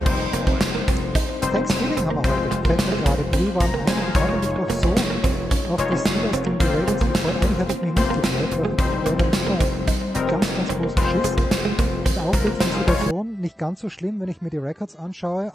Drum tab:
CC |x---------------|----------------|----------------|----------------|
HH |--x-x-x-x-x-x-x-|x-x-x-x-x-x-x-x-|x-x-x-x-x-x-x-x-|x-x-x-x-x-x-x-x-|
SD |----o-------o---|----o-------o---|----o-------o---|----o-------o---|
BD |o--o--o-o-------|o--o--o-o-o---o-|---o--o-o-------|o--o--o---o-----|

CC |----------------|----------------|
HH |x-x-x-x-x-x-x-x-|x-x-x-x-x-x-x-o-|
SD |----o-------o---|----o-------o---|
BD |o--o--o-o-------|o--o--o-o-o---o-|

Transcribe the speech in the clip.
Moin. Thanksgiving haben wir heute, fällt mir gerade brühwarm ein und ich hatte mich doch so auf die Steelers gegen die Ravens gefreut. Eigentlich hatte ich mich nicht gefreut, weil vor diesem Duell habe ich immer ganz, ganz großen Schiss. In der augenblicklichen Situation nicht ganz so schlimm, wenn ich mir die Records anschaue.